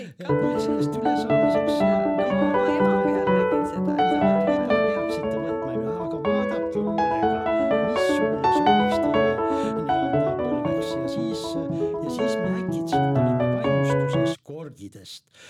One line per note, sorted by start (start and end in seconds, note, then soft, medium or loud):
0.29 0.42 D3 soft
0.29 0.52 B4 medium
0.43 0.56 D4 soft
0.55 0.69 A3 soft
0.55 1.05 A4 soft
0.68 0.81 D4 soft
0.80 0.92 D3 soft
0.93 1.06 A3 soft
1.05 1.18 D4 soft
1.05 1.20 F#5 medium
1.17 1.31 A3 soft
1.30 1.42 D3 soft
1.30 1.55 E5 medium
1.43 1.56 D4 soft
1.55 1.68 A3 soft
1.55 1.77 D5 medium
1.67 1.80 D4 soft
1.80 1.92 G3 soft
1.80 2.17 E5 medium
1.93 2.05 G4 soft
2.05 2.18 D4 soft
2.18 2.30 G4 soft
2.18 2.30 D5 medium
2.30 2.42 G3 soft
2.30 2.52 C#5 medium
2.41 2.54 D4 soft
2.54 2.67 G4 soft
2.54 2.76 B4 medium
2.68 2.80 D4 soft
2.80 2.91 G3 soft
2.80 3.23 B4 medium
2.92 3.04 G4 soft
3.05 3.16 D4 soft
3.15 3.27 G4 soft
3.27 3.38 F#3 soft
3.27 3.50 B4 medium
3.39 3.50 A4 soft
3.52 3.64 D4 soft
3.52 3.61 A4 medium
3.62 3.75 A4 soft
3.76 3.87 F#3 soft
3.87 4.00 D4 soft
3.99 4.11 A4 soft
3.99 4.23 F#5 medium
4.11 4.23 D4 soft
4.21 4.34 G3 medium
4.21 4.47 E5 medium
4.35 4.48 B4 soft
4.47 4.61 D4 soft
4.47 4.62 D5 medium
4.58 4.72 B3 soft
4.70 4.84 A3 soft
4.70 5.18 D5 medium
4.84 4.98 A4 soft
4.96 5.10 E4 soft
5.10 5.23 A4 soft
5.23 5.36 A3 soft
5.23 5.99 C#5 soft
5.37 5.49 E4 soft
5.49 5.62 A4 soft
5.62 5.75 E4 soft
5.75 5.87 A3 soft
5.87 6.00 A4 soft
6.00 6.13 E4 soft
6.13 6.25 A4 soft
6.25 6.37 G#3 soft
6.25 6.50 C#5 medium
6.39 6.49 B4 soft
6.51 6.64 E4 soft
6.51 6.62 B4 soft
6.63 6.76 B4 soft
6.75 6.87 G#3 soft
6.87 7.00 E4 soft
6.98 7.12 B4 soft
6.98 7.23 G#5 medium
7.11 7.23 E4 soft
7.23 7.35 A3 soft
7.23 7.47 F#5 medium
7.35 7.48 A4 soft
7.46 7.60 E4 soft
7.46 7.68 E5 medium
7.60 7.72 C#4 soft
7.71 7.83 A3 soft
7.71 7.96 D5 medium
7.84 7.97 A4 soft
7.96 8.09 F#4 soft
7.96 8.25 C#5 medium
8.09 8.21 D4 soft
8.21 8.32 A3 soft
8.33 8.45 A4 soft
8.44 8.57 F#4 soft
8.44 8.68 A5 medium
8.55 8.68 D4 soft
8.66 8.79 G#3 medium
8.66 8.89 F#5 medium
8.79 8.93 B4 soft
8.92 9.05 E4 soft
8.92 9.14 E5 medium
9.03 9.16 D4 soft
9.14 9.27 A3 medium
9.14 9.29 C#5 medium
9.26 9.37 A4 soft
9.38 9.52 E4 soft
9.38 9.75 A4 medium
9.50 9.64 C#4 soft
9.63 9.76 A3 soft
9.76 9.90 A4 soft
9.89 10.02 E4 soft
9.89 10.14 F#5 medium
10.02 10.14 C#4 soft
10.13 10.26 D3 soft
10.13 10.29 E5 soft
10.26 10.40 F#4 soft
10.39 10.53 B3 soft
10.39 10.65 D5 soft
10.51 10.65 D4 soft
10.65 10.78 E3 soft
10.65 11.65 C#5 soft
10.78 10.92 A4 soft
10.91 11.05 E4 soft
11.04 11.18 C#4 soft
11.17 11.30 E3 soft
11.31 11.45 A4 soft
11.44 11.57 E4 soft
11.56 11.69 C#4 soft
11.69 11.82 E3 soft
11.80 11.95 G#4 soft
11.94 12.08 E4 soft
12.06 12.19 B3 soft
12.19 12.43 A3 soft
12.19 12.63 C#5 medium
12.44 12.68 F#3 soft
12.68 12.92 E3 soft
12.92 13.16 C#3 soft
12.92 13.07 F#5 medium
13.15 13.51 B2 soft
13.15 13.38 E5 soft
13.40 13.65 D5 medium
13.64 14.00 C#3 soft
13.64 13.90 C#5 medium
13.90 14.12 B4 medium
14.13 14.36 E3 medium
14.13 14.36 C#5 medium